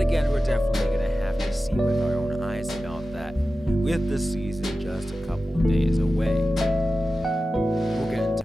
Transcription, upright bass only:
0.00 1.68 E1 medium
1.72 3.31 G#1 medium
3.35 3.64 D2 medium
3.67 5.24 G1 medium
5.29 5.58 G1 medium
5.60 7.18 F#1 medium
7.22 muted upright bass stroke soft
7.55 8.41 A1 medium

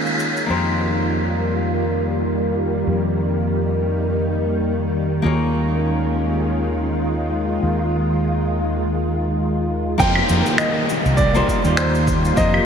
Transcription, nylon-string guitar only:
0.00 0.45 A#3 medium
0.00 0.46 D#4 medium
0.00 0.47 F4 medium
0.00 0.48 G#4 medium
0.00 0.49 C#5 medium
0.46 5.20 A#3 medium
0.46 5.20 D#4 medium
0.46 5.21 F4 medium
0.46 5.21 G4 medium
0.51 5.22 C5 medium
5.22 9.95 A#3 medium
5.22 9.96 D#4 medium
5.22 9.96 F4 medium
5.22 9.97 G#4 medium
5.26 9.97 C#5 medium
9.98 10.88 A#3 loud
9.98 10.88 D#4 medium
9.98 10.89 F4 medium
9.98 10.89 G4 medium
10.02 10.90 C5 loud
11.34 11.60 A#3 loud
11.34 11.61 D#4 loud
11.34 11.61 F4 medium
11.34 11.61 G4 medium
11.34 11.61 C5 loud
11.62 12.33 A#3 medium
11.62 12.33 D#4 medium
11.62 12.34 F4 medium
11.62 12.34 G4 medium
11.67 12.35 C5 medium
12.36 12.65 A#3 medium
12.36 12.65 D#4 medium
12.36 12.65 F4 medium
12.36 12.65 G4 medium
12.36 12.65 C5 medium

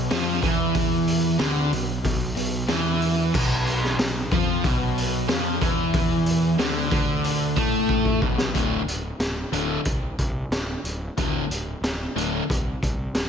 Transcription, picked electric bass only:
0.12 0.41 F2 medium
0.43 1.36 E2 medium
1.40 1.70 D2 medium
1.72 2.02 B1 medium
2.05 2.35 B1 medium
2.37 2.67 B1 medium
2.68 3.30 E2 medium
3.34 3.95 B1 medium
3.99 4.29 B1 medium
4.32 4.62 F2 medium
4.64 5.25 B1 medium
5.28 5.59 F2 medium
5.61 6.55 E2 medium
6.58 6.89 D2 loud
6.92 7.53 D2 medium
7.57 8.18 A2 loud
8.22 8.53 B1 medium
8.55 8.79 D1 medium
8.86 9.11 D1 medium
9.19 9.44 D1 medium
9.52 9.77 D1 medium
9.86 10.10 C2 medium
10.19 10.43 C2 medium
10.51 10.75 D1 medium
10.84 11.08 D1 medium
11.17 11.42 D1 medium
11.49 11.74 D1 medium
11.82 12.06 D1 medium
12.16 12.40 D1 medium
12.50 12.74 C2 medium
12.82 13.07 C2 medium
13.15 13.29 D1 medium

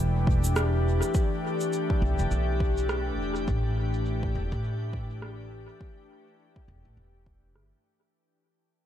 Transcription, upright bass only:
0.00 0.99 E1 medium
2.02 2.17 B1 medium
2.19 2.31 E1 medium
2.31 3.18 B1 medium
3.18 3.45 E1 medium
3.48 4.33 A1 medium
4.35 4.50 E1 medium
4.52 5.65 A1 medium
6.68 6.83 E1 medium
6.85 6.96 A1 medium
6.97 7.55 E1 medium
7.55 7.70 G1 medium

